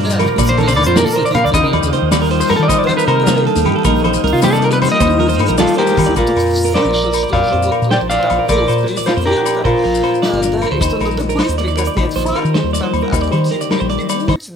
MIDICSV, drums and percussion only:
0, 0, Header, 1, 2, 480
1, 0, Start_track
1, 0, Key_signature, -2, "major"
1, 0, Tempo, 386100
1, 1917, Time_signature, 12, 3, 24, 8
1, 17850, End_track
2, 0, Start_track
2, 0, Title_t, "Drums"
2, 1, Note_on_c, 9, 42, 50
2, 4, Note_on_c, 9, 64, 29
2, 125, Note_off_c, 9, 42, 0
2, 125, Note_on_c, 9, 70, 82
2, 129, Note_off_c, 9, 64, 0
2, 239, Note_on_c, 9, 38, 25
2, 239, Note_on_c, 9, 42, 51
2, 243, Note_off_c, 9, 70, 0
2, 243, Note_on_c, 9, 70, 33
2, 245, Note_on_c, 9, 68, 67
2, 248, Note_on_c, 9, 64, 91
2, 364, Note_off_c, 9, 38, 0
2, 364, Note_off_c, 9, 42, 0
2, 368, Note_off_c, 9, 70, 0
2, 369, Note_off_c, 9, 68, 0
2, 373, Note_off_c, 9, 64, 0
2, 471, Note_on_c, 9, 42, 60
2, 475, Note_on_c, 9, 36, 84
2, 477, Note_on_c, 9, 68, 66
2, 479, Note_on_c, 9, 70, 98
2, 483, Note_on_c, 9, 63, 88
2, 483, Note_on_c, 9, 64, 24
2, 595, Note_off_c, 9, 42, 0
2, 600, Note_off_c, 9, 36, 0
2, 601, Note_off_c, 9, 68, 0
2, 603, Note_off_c, 9, 70, 0
2, 607, Note_off_c, 9, 63, 0
2, 607, Note_off_c, 9, 64, 0
2, 617, Note_on_c, 9, 64, 27
2, 711, Note_on_c, 9, 42, 42
2, 725, Note_off_c, 9, 64, 0
2, 725, Note_on_c, 9, 64, 84
2, 727, Note_on_c, 9, 70, 29
2, 835, Note_off_c, 9, 42, 0
2, 846, Note_off_c, 9, 64, 0
2, 846, Note_on_c, 9, 64, 27
2, 848, Note_off_c, 9, 70, 0
2, 848, Note_on_c, 9, 70, 84
2, 952, Note_on_c, 9, 42, 43
2, 956, Note_on_c, 9, 68, 68
2, 970, Note_off_c, 9, 64, 0
2, 973, Note_off_c, 9, 70, 0
2, 1077, Note_off_c, 9, 42, 0
2, 1080, Note_off_c, 9, 68, 0
2, 1189, Note_on_c, 9, 38, 86
2, 1189, Note_on_c, 9, 42, 63
2, 1199, Note_on_c, 9, 63, 88
2, 1199, Note_on_c, 9, 64, 85
2, 1204, Note_on_c, 9, 70, 102
2, 1313, Note_off_c, 9, 38, 0
2, 1313, Note_off_c, 9, 42, 0
2, 1323, Note_off_c, 9, 63, 0
2, 1323, Note_off_c, 9, 64, 0
2, 1327, Note_on_c, 9, 64, 26
2, 1328, Note_off_c, 9, 70, 0
2, 1329, Note_on_c, 9, 70, 33
2, 1434, Note_on_c, 9, 42, 49
2, 1452, Note_off_c, 9, 64, 0
2, 1454, Note_off_c, 9, 70, 0
2, 1558, Note_off_c, 9, 42, 0
2, 1562, Note_on_c, 9, 70, 82
2, 1670, Note_on_c, 9, 42, 51
2, 1677, Note_on_c, 9, 68, 65
2, 1678, Note_on_c, 9, 64, 84
2, 1687, Note_off_c, 9, 70, 0
2, 1794, Note_off_c, 9, 42, 0
2, 1801, Note_off_c, 9, 68, 0
2, 1803, Note_off_c, 9, 64, 0
2, 1909, Note_on_c, 9, 42, 67
2, 1910, Note_on_c, 9, 36, 91
2, 1912, Note_on_c, 9, 68, 68
2, 1916, Note_on_c, 9, 70, 106
2, 1925, Note_on_c, 9, 63, 83
2, 1925, Note_on_c, 9, 64, 26
2, 2033, Note_off_c, 9, 42, 0
2, 2034, Note_off_c, 9, 36, 0
2, 2036, Note_off_c, 9, 68, 0
2, 2041, Note_off_c, 9, 70, 0
2, 2045, Note_off_c, 9, 64, 0
2, 2045, Note_on_c, 9, 64, 26
2, 2050, Note_off_c, 9, 63, 0
2, 2150, Note_on_c, 9, 42, 51
2, 2152, Note_off_c, 9, 64, 0
2, 2152, Note_on_c, 9, 64, 83
2, 2159, Note_on_c, 9, 68, 68
2, 2274, Note_off_c, 9, 42, 0
2, 2275, Note_on_c, 9, 70, 84
2, 2276, Note_off_c, 9, 64, 0
2, 2284, Note_off_c, 9, 68, 0
2, 2394, Note_on_c, 9, 42, 57
2, 2399, Note_off_c, 9, 70, 0
2, 2402, Note_on_c, 9, 70, 35
2, 2518, Note_off_c, 9, 42, 0
2, 2526, Note_off_c, 9, 70, 0
2, 2626, Note_on_c, 9, 38, 87
2, 2626, Note_on_c, 9, 42, 72
2, 2634, Note_on_c, 9, 68, 61
2, 2635, Note_on_c, 9, 70, 106
2, 2641, Note_on_c, 9, 63, 90
2, 2641, Note_on_c, 9, 64, 86
2, 2751, Note_off_c, 9, 38, 0
2, 2751, Note_off_c, 9, 42, 0
2, 2757, Note_off_c, 9, 64, 0
2, 2757, Note_on_c, 9, 64, 27
2, 2758, Note_off_c, 9, 68, 0
2, 2759, Note_off_c, 9, 70, 0
2, 2765, Note_off_c, 9, 63, 0
2, 2866, Note_on_c, 9, 42, 52
2, 2878, Note_off_c, 9, 64, 0
2, 2878, Note_on_c, 9, 64, 28
2, 2991, Note_off_c, 9, 42, 0
2, 2993, Note_on_c, 9, 70, 80
2, 3002, Note_off_c, 9, 64, 0
2, 3107, Note_on_c, 9, 68, 67
2, 3108, Note_on_c, 9, 42, 53
2, 3109, Note_on_c, 9, 64, 86
2, 3117, Note_off_c, 9, 70, 0
2, 3231, Note_off_c, 9, 68, 0
2, 3232, Note_off_c, 9, 42, 0
2, 3233, Note_off_c, 9, 64, 0
2, 3347, Note_on_c, 9, 36, 83
2, 3348, Note_on_c, 9, 42, 67
2, 3352, Note_on_c, 9, 68, 67
2, 3355, Note_on_c, 9, 70, 101
2, 3359, Note_on_c, 9, 63, 79
2, 3359, Note_on_c, 9, 64, 26
2, 3470, Note_off_c, 9, 64, 0
2, 3470, Note_on_c, 9, 64, 30
2, 3471, Note_off_c, 9, 36, 0
2, 3473, Note_off_c, 9, 42, 0
2, 3476, Note_off_c, 9, 68, 0
2, 3479, Note_off_c, 9, 70, 0
2, 3483, Note_off_c, 9, 63, 0
2, 3581, Note_off_c, 9, 64, 0
2, 3581, Note_on_c, 9, 64, 83
2, 3587, Note_on_c, 9, 42, 48
2, 3597, Note_on_c, 9, 70, 28
2, 3705, Note_off_c, 9, 64, 0
2, 3711, Note_off_c, 9, 42, 0
2, 3711, Note_on_c, 9, 64, 25
2, 3716, Note_off_c, 9, 70, 0
2, 3716, Note_on_c, 9, 70, 83
2, 3827, Note_on_c, 9, 42, 51
2, 3834, Note_on_c, 9, 68, 73
2, 3835, Note_off_c, 9, 64, 0
2, 3840, Note_off_c, 9, 70, 0
2, 3952, Note_off_c, 9, 42, 0
2, 3959, Note_off_c, 9, 68, 0
2, 4062, Note_on_c, 9, 70, 96
2, 4063, Note_on_c, 9, 38, 88
2, 4063, Note_on_c, 9, 42, 62
2, 4065, Note_on_c, 9, 63, 85
2, 4065, Note_on_c, 9, 64, 94
2, 4186, Note_off_c, 9, 70, 0
2, 4187, Note_off_c, 9, 38, 0
2, 4187, Note_off_c, 9, 42, 0
2, 4188, Note_on_c, 9, 70, 32
2, 4189, Note_off_c, 9, 63, 0
2, 4189, Note_off_c, 9, 64, 0
2, 4189, Note_on_c, 9, 64, 27
2, 4307, Note_on_c, 9, 42, 51
2, 4312, Note_off_c, 9, 70, 0
2, 4313, Note_off_c, 9, 64, 0
2, 4422, Note_on_c, 9, 70, 72
2, 4432, Note_off_c, 9, 42, 0
2, 4543, Note_on_c, 9, 42, 47
2, 4546, Note_off_c, 9, 70, 0
2, 4548, Note_on_c, 9, 68, 64
2, 4549, Note_on_c, 9, 64, 89
2, 4667, Note_off_c, 9, 42, 0
2, 4672, Note_off_c, 9, 68, 0
2, 4673, Note_off_c, 9, 64, 0
2, 4780, Note_on_c, 9, 70, 94
2, 4783, Note_on_c, 9, 42, 68
2, 4783, Note_on_c, 9, 68, 66
2, 4784, Note_on_c, 9, 36, 96
2, 4792, Note_on_c, 9, 63, 90
2, 4792, Note_on_c, 9, 64, 29
2, 4904, Note_off_c, 9, 70, 0
2, 4907, Note_off_c, 9, 42, 0
2, 4907, Note_off_c, 9, 68, 0
2, 4908, Note_off_c, 9, 36, 0
2, 4916, Note_off_c, 9, 63, 0
2, 4916, Note_off_c, 9, 64, 0
2, 4921, Note_on_c, 9, 64, 29
2, 5029, Note_on_c, 9, 42, 49
2, 5029, Note_on_c, 9, 68, 64
2, 5030, Note_off_c, 9, 64, 0
2, 5030, Note_on_c, 9, 64, 87
2, 5140, Note_on_c, 9, 70, 75
2, 5153, Note_off_c, 9, 42, 0
2, 5154, Note_off_c, 9, 64, 0
2, 5154, Note_off_c, 9, 68, 0
2, 5264, Note_off_c, 9, 70, 0
2, 5264, Note_on_c, 9, 42, 50
2, 5389, Note_off_c, 9, 42, 0
2, 5493, Note_on_c, 9, 70, 93
2, 5500, Note_on_c, 9, 68, 64
2, 5503, Note_on_c, 9, 38, 87
2, 5503, Note_on_c, 9, 42, 61
2, 5512, Note_on_c, 9, 63, 99
2, 5512, Note_on_c, 9, 64, 94
2, 5612, Note_off_c, 9, 70, 0
2, 5612, Note_on_c, 9, 70, 29
2, 5624, Note_off_c, 9, 68, 0
2, 5627, Note_off_c, 9, 38, 0
2, 5627, Note_off_c, 9, 42, 0
2, 5636, Note_off_c, 9, 63, 0
2, 5636, Note_off_c, 9, 64, 0
2, 5639, Note_on_c, 9, 64, 30
2, 5737, Note_off_c, 9, 70, 0
2, 5738, Note_on_c, 9, 70, 29
2, 5742, Note_on_c, 9, 42, 47
2, 5763, Note_off_c, 9, 64, 0
2, 5857, Note_off_c, 9, 70, 0
2, 5857, Note_on_c, 9, 70, 78
2, 5867, Note_off_c, 9, 42, 0
2, 5981, Note_off_c, 9, 70, 0
2, 5984, Note_on_c, 9, 38, 27
2, 5984, Note_on_c, 9, 42, 51
2, 5989, Note_on_c, 9, 64, 92
2, 5989, Note_on_c, 9, 68, 73
2, 6109, Note_off_c, 9, 38, 0
2, 6109, Note_off_c, 9, 42, 0
2, 6113, Note_off_c, 9, 68, 0
2, 6114, Note_off_c, 9, 64, 0
2, 6216, Note_on_c, 9, 42, 66
2, 6219, Note_on_c, 9, 70, 91
2, 6222, Note_on_c, 9, 36, 81
2, 6232, Note_on_c, 9, 63, 85
2, 6232, Note_on_c, 9, 64, 28
2, 6238, Note_on_c, 9, 68, 70
2, 6337, Note_off_c, 9, 64, 0
2, 6337, Note_on_c, 9, 64, 28
2, 6340, Note_off_c, 9, 42, 0
2, 6340, Note_off_c, 9, 70, 0
2, 6340, Note_on_c, 9, 70, 31
2, 6346, Note_off_c, 9, 36, 0
2, 6356, Note_off_c, 9, 63, 0
2, 6362, Note_off_c, 9, 68, 0
2, 6454, Note_off_c, 9, 64, 0
2, 6454, Note_on_c, 9, 64, 93
2, 6460, Note_on_c, 9, 42, 46
2, 6465, Note_off_c, 9, 70, 0
2, 6577, Note_on_c, 9, 70, 81
2, 6578, Note_off_c, 9, 64, 0
2, 6584, Note_off_c, 9, 42, 0
2, 6700, Note_on_c, 9, 42, 49
2, 6701, Note_off_c, 9, 70, 0
2, 6702, Note_on_c, 9, 70, 32
2, 6718, Note_on_c, 9, 68, 74
2, 6823, Note_off_c, 9, 70, 0
2, 6823, Note_on_c, 9, 70, 31
2, 6824, Note_off_c, 9, 42, 0
2, 6842, Note_off_c, 9, 68, 0
2, 6933, Note_off_c, 9, 70, 0
2, 6933, Note_on_c, 9, 70, 103
2, 6938, Note_on_c, 9, 38, 84
2, 6938, Note_on_c, 9, 42, 68
2, 6952, Note_on_c, 9, 63, 93
2, 6952, Note_on_c, 9, 64, 94
2, 7054, Note_off_c, 9, 70, 0
2, 7054, Note_on_c, 9, 70, 32
2, 7063, Note_off_c, 9, 38, 0
2, 7063, Note_off_c, 9, 42, 0
2, 7076, Note_off_c, 9, 63, 0
2, 7076, Note_off_c, 9, 64, 0
2, 7179, Note_off_c, 9, 70, 0
2, 7183, Note_on_c, 9, 42, 55
2, 7200, Note_on_c, 9, 64, 28
2, 7293, Note_on_c, 9, 70, 80
2, 7308, Note_off_c, 9, 42, 0
2, 7324, Note_off_c, 9, 64, 0
2, 7418, Note_off_c, 9, 70, 0
2, 7423, Note_on_c, 9, 42, 51
2, 7426, Note_on_c, 9, 36, 66
2, 7426, Note_on_c, 9, 64, 98
2, 7426, Note_on_c, 9, 70, 32
2, 7443, Note_on_c, 9, 68, 68
2, 7546, Note_off_c, 9, 70, 0
2, 7546, Note_on_c, 9, 70, 33
2, 7547, Note_off_c, 9, 42, 0
2, 7550, Note_off_c, 9, 36, 0
2, 7550, Note_off_c, 9, 64, 0
2, 7554, Note_on_c, 9, 64, 27
2, 7567, Note_off_c, 9, 68, 0
2, 7659, Note_off_c, 9, 70, 0
2, 7659, Note_on_c, 9, 70, 77
2, 7666, Note_on_c, 9, 36, 78
2, 7666, Note_on_c, 9, 42, 62
2, 7671, Note_on_c, 9, 68, 57
2, 7678, Note_off_c, 9, 64, 0
2, 7784, Note_off_c, 9, 70, 0
2, 7790, Note_off_c, 9, 36, 0
2, 7790, Note_off_c, 9, 42, 0
2, 7796, Note_off_c, 9, 68, 0
2, 7909, Note_on_c, 9, 70, 29
2, 7911, Note_on_c, 9, 42, 43
2, 7918, Note_on_c, 9, 68, 57
2, 8033, Note_off_c, 9, 70, 0
2, 8033, Note_on_c, 9, 70, 28
2, 8035, Note_off_c, 9, 42, 0
2, 8042, Note_off_c, 9, 68, 0
2, 8152, Note_on_c, 9, 42, 43
2, 8157, Note_off_c, 9, 70, 0
2, 8162, Note_on_c, 9, 70, 29
2, 8270, Note_off_c, 9, 70, 0
2, 8270, Note_on_c, 9, 70, 71
2, 8276, Note_off_c, 9, 42, 0
2, 8393, Note_off_c, 9, 70, 0
2, 8393, Note_on_c, 9, 70, 26
2, 8394, Note_on_c, 9, 38, 75
2, 8394, Note_on_c, 9, 42, 51
2, 8405, Note_on_c, 9, 68, 52
2, 8509, Note_off_c, 9, 70, 0
2, 8509, Note_on_c, 9, 70, 26
2, 8518, Note_off_c, 9, 38, 0
2, 8518, Note_off_c, 9, 42, 0
2, 8529, Note_off_c, 9, 68, 0
2, 8633, Note_off_c, 9, 70, 0
2, 8639, Note_on_c, 9, 42, 42
2, 8752, Note_on_c, 9, 70, 28
2, 8764, Note_off_c, 9, 42, 0
2, 8867, Note_off_c, 9, 70, 0
2, 8867, Note_on_c, 9, 70, 80
2, 8879, Note_on_c, 9, 42, 41
2, 8879, Note_on_c, 9, 68, 57
2, 8991, Note_off_c, 9, 70, 0
2, 9003, Note_off_c, 9, 42, 0
2, 9003, Note_off_c, 9, 68, 0
2, 9113, Note_on_c, 9, 36, 73
2, 9113, Note_on_c, 9, 42, 53
2, 9113, Note_on_c, 9, 68, 57
2, 9237, Note_off_c, 9, 36, 0
2, 9238, Note_off_c, 9, 42, 0
2, 9238, Note_off_c, 9, 68, 0
2, 9355, Note_on_c, 9, 42, 42
2, 9479, Note_off_c, 9, 42, 0
2, 9481, Note_on_c, 9, 70, 70
2, 9591, Note_on_c, 9, 42, 41
2, 9598, Note_on_c, 9, 68, 57
2, 9605, Note_off_c, 9, 70, 0
2, 9715, Note_off_c, 9, 42, 0
2, 9722, Note_off_c, 9, 68, 0
2, 9723, Note_on_c, 9, 70, 28
2, 9831, Note_on_c, 9, 38, 74
2, 9831, Note_on_c, 9, 42, 59
2, 9847, Note_off_c, 9, 70, 0
2, 9955, Note_off_c, 9, 38, 0
2, 9955, Note_off_c, 9, 42, 0
2, 10077, Note_on_c, 9, 70, 89
2, 10081, Note_on_c, 9, 42, 45
2, 10201, Note_off_c, 9, 70, 0
2, 10205, Note_off_c, 9, 42, 0
2, 10313, Note_on_c, 9, 42, 46
2, 10317, Note_on_c, 9, 70, 28
2, 10320, Note_on_c, 9, 68, 57
2, 10437, Note_off_c, 9, 42, 0
2, 10441, Note_off_c, 9, 70, 0
2, 10445, Note_off_c, 9, 68, 0
2, 10554, Note_on_c, 9, 70, 85
2, 10557, Note_on_c, 9, 36, 76
2, 10557, Note_on_c, 9, 42, 64
2, 10557, Note_on_c, 9, 68, 58
2, 10678, Note_off_c, 9, 70, 0
2, 10681, Note_off_c, 9, 36, 0
2, 10681, Note_off_c, 9, 68, 0
2, 10682, Note_off_c, 9, 42, 0
2, 10794, Note_on_c, 9, 68, 59
2, 10795, Note_on_c, 9, 70, 31
2, 10802, Note_on_c, 9, 42, 47
2, 10915, Note_off_c, 9, 70, 0
2, 10915, Note_on_c, 9, 70, 29
2, 10918, Note_off_c, 9, 68, 0
2, 10926, Note_off_c, 9, 42, 0
2, 11030, Note_off_c, 9, 70, 0
2, 11030, Note_on_c, 9, 70, 28
2, 11036, Note_on_c, 9, 42, 49
2, 11147, Note_off_c, 9, 70, 0
2, 11147, Note_on_c, 9, 70, 70
2, 11160, Note_off_c, 9, 42, 0
2, 11269, Note_off_c, 9, 70, 0
2, 11269, Note_on_c, 9, 70, 28
2, 11274, Note_on_c, 9, 68, 55
2, 11279, Note_on_c, 9, 38, 69
2, 11279, Note_on_c, 9, 42, 59
2, 11393, Note_off_c, 9, 70, 0
2, 11397, Note_on_c, 9, 70, 26
2, 11398, Note_off_c, 9, 68, 0
2, 11404, Note_off_c, 9, 38, 0
2, 11404, Note_off_c, 9, 42, 0
2, 11521, Note_off_c, 9, 70, 0
2, 11521, Note_on_c, 9, 42, 45
2, 11637, Note_on_c, 9, 70, 28
2, 11646, Note_off_c, 9, 42, 0
2, 11759, Note_on_c, 9, 42, 42
2, 11759, Note_on_c, 9, 68, 60
2, 11760, Note_off_c, 9, 70, 0
2, 11760, Note_on_c, 9, 70, 91
2, 11883, Note_off_c, 9, 68, 0
2, 11884, Note_off_c, 9, 42, 0
2, 11885, Note_off_c, 9, 70, 0
2, 11995, Note_on_c, 9, 42, 54
2, 11997, Note_on_c, 9, 36, 77
2, 12009, Note_on_c, 9, 68, 59
2, 12119, Note_off_c, 9, 42, 0
2, 12121, Note_off_c, 9, 36, 0
2, 12133, Note_off_c, 9, 68, 0
2, 12235, Note_on_c, 9, 42, 39
2, 12359, Note_off_c, 9, 42, 0
2, 12366, Note_on_c, 9, 70, 71
2, 12473, Note_on_c, 9, 42, 41
2, 12479, Note_on_c, 9, 68, 58
2, 12491, Note_off_c, 9, 70, 0
2, 12598, Note_off_c, 9, 42, 0
2, 12604, Note_off_c, 9, 68, 0
2, 12610, Note_on_c, 9, 70, 29
2, 12716, Note_on_c, 9, 38, 74
2, 12716, Note_on_c, 9, 42, 54
2, 12735, Note_off_c, 9, 70, 0
2, 12841, Note_off_c, 9, 38, 0
2, 12841, Note_off_c, 9, 42, 0
2, 12958, Note_on_c, 9, 42, 41
2, 12963, Note_on_c, 9, 70, 90
2, 13083, Note_off_c, 9, 42, 0
2, 13088, Note_off_c, 9, 70, 0
2, 13196, Note_on_c, 9, 42, 43
2, 13207, Note_on_c, 9, 68, 57
2, 13210, Note_on_c, 9, 70, 28
2, 13320, Note_off_c, 9, 42, 0
2, 13332, Note_off_c, 9, 68, 0
2, 13334, Note_off_c, 9, 70, 0
2, 13438, Note_on_c, 9, 36, 77
2, 13439, Note_on_c, 9, 42, 57
2, 13449, Note_on_c, 9, 70, 87
2, 13453, Note_on_c, 9, 68, 60
2, 13563, Note_off_c, 9, 36, 0
2, 13564, Note_off_c, 9, 42, 0
2, 13574, Note_off_c, 9, 70, 0
2, 13578, Note_off_c, 9, 68, 0
2, 13678, Note_on_c, 9, 42, 44
2, 13687, Note_on_c, 9, 70, 29
2, 13691, Note_on_c, 9, 68, 60
2, 13802, Note_off_c, 9, 42, 0
2, 13809, Note_off_c, 9, 70, 0
2, 13809, Note_on_c, 9, 70, 27
2, 13815, Note_off_c, 9, 68, 0
2, 13918, Note_on_c, 9, 42, 45
2, 13923, Note_off_c, 9, 70, 0
2, 13923, Note_on_c, 9, 70, 27
2, 14041, Note_off_c, 9, 70, 0
2, 14041, Note_on_c, 9, 70, 70
2, 14042, Note_off_c, 9, 42, 0
2, 14154, Note_on_c, 9, 38, 73
2, 14154, Note_on_c, 9, 42, 59
2, 14164, Note_off_c, 9, 70, 0
2, 14164, Note_on_c, 9, 70, 26
2, 14168, Note_on_c, 9, 68, 51
2, 14278, Note_off_c, 9, 38, 0
2, 14278, Note_off_c, 9, 42, 0
2, 14282, Note_off_c, 9, 70, 0
2, 14282, Note_on_c, 9, 70, 26
2, 14292, Note_off_c, 9, 68, 0
2, 14394, Note_on_c, 9, 42, 46
2, 14406, Note_off_c, 9, 70, 0
2, 14519, Note_off_c, 9, 42, 0
2, 14520, Note_on_c, 9, 70, 28
2, 14637, Note_on_c, 9, 42, 47
2, 14640, Note_off_c, 9, 70, 0
2, 14640, Note_on_c, 9, 70, 84
2, 14652, Note_on_c, 9, 68, 58
2, 14761, Note_off_c, 9, 42, 0
2, 14764, Note_off_c, 9, 70, 0
2, 14776, Note_off_c, 9, 68, 0
2, 14874, Note_on_c, 9, 42, 55
2, 14878, Note_on_c, 9, 36, 74
2, 14887, Note_on_c, 9, 68, 57
2, 14999, Note_off_c, 9, 42, 0
2, 15003, Note_off_c, 9, 36, 0
2, 15012, Note_off_c, 9, 68, 0
2, 15116, Note_on_c, 9, 42, 43
2, 15239, Note_on_c, 9, 70, 67
2, 15240, Note_off_c, 9, 42, 0
2, 15358, Note_on_c, 9, 42, 46
2, 15364, Note_off_c, 9, 70, 0
2, 15367, Note_on_c, 9, 68, 60
2, 15479, Note_on_c, 9, 70, 28
2, 15482, Note_off_c, 9, 42, 0
2, 15491, Note_off_c, 9, 68, 0
2, 15600, Note_on_c, 9, 38, 78
2, 15600, Note_on_c, 9, 42, 56
2, 15604, Note_off_c, 9, 70, 0
2, 15724, Note_off_c, 9, 38, 0
2, 15724, Note_off_c, 9, 42, 0
2, 15840, Note_on_c, 9, 42, 45
2, 15843, Note_on_c, 9, 70, 84
2, 15964, Note_off_c, 9, 42, 0
2, 15968, Note_off_c, 9, 70, 0
2, 16078, Note_on_c, 9, 42, 45
2, 16081, Note_on_c, 9, 68, 58
2, 16086, Note_on_c, 9, 70, 26
2, 16203, Note_off_c, 9, 42, 0
2, 16206, Note_off_c, 9, 68, 0
2, 16210, Note_off_c, 9, 70, 0
2, 16318, Note_on_c, 9, 36, 82
2, 16318, Note_on_c, 9, 42, 61
2, 16318, Note_on_c, 9, 68, 62
2, 16330, Note_on_c, 9, 70, 83
2, 16442, Note_off_c, 9, 42, 0
2, 16443, Note_off_c, 9, 36, 0
2, 16443, Note_off_c, 9, 68, 0
2, 16448, Note_off_c, 9, 70, 0
2, 16448, Note_on_c, 9, 70, 25
2, 16558, Note_on_c, 9, 42, 45
2, 16564, Note_on_c, 9, 68, 58
2, 16567, Note_off_c, 9, 70, 0
2, 16567, Note_on_c, 9, 70, 26
2, 16683, Note_off_c, 9, 42, 0
2, 16688, Note_off_c, 9, 68, 0
2, 16691, Note_off_c, 9, 70, 0
2, 16801, Note_on_c, 9, 42, 44
2, 16922, Note_on_c, 9, 70, 68
2, 16925, Note_off_c, 9, 42, 0
2, 17038, Note_on_c, 9, 38, 73
2, 17038, Note_on_c, 9, 42, 51
2, 17046, Note_off_c, 9, 70, 0
2, 17053, Note_on_c, 9, 68, 52
2, 17162, Note_on_c, 9, 70, 24
2, 17163, Note_off_c, 9, 38, 0
2, 17163, Note_off_c, 9, 42, 0
2, 17177, Note_off_c, 9, 68, 0
2, 17272, Note_on_c, 9, 42, 40
2, 17286, Note_off_c, 9, 70, 0
2, 17288, Note_on_c, 9, 70, 24
2, 17397, Note_off_c, 9, 42, 0
2, 17405, Note_off_c, 9, 70, 0
2, 17405, Note_on_c, 9, 70, 26
2, 17515, Note_on_c, 9, 42, 44
2, 17519, Note_off_c, 9, 70, 0
2, 17519, Note_on_c, 9, 70, 80
2, 17524, Note_on_c, 9, 68, 58
2, 17639, Note_off_c, 9, 42, 0
2, 17643, Note_off_c, 9, 70, 0
2, 17648, Note_off_c, 9, 68, 0
2, 17649, Note_on_c, 9, 70, 25
2, 17751, Note_on_c, 9, 42, 54
2, 17756, Note_on_c, 9, 36, 79
2, 17766, Note_on_c, 9, 68, 58
2, 17767, Note_off_c, 9, 70, 0
2, 17767, Note_on_c, 9, 70, 25
2, 17850, Note_off_c, 9, 36, 0
2, 17850, Note_off_c, 9, 42, 0
2, 17850, Note_off_c, 9, 68, 0
2, 17850, Note_off_c, 9, 70, 0
2, 17850, End_track
0, 0, End_of_file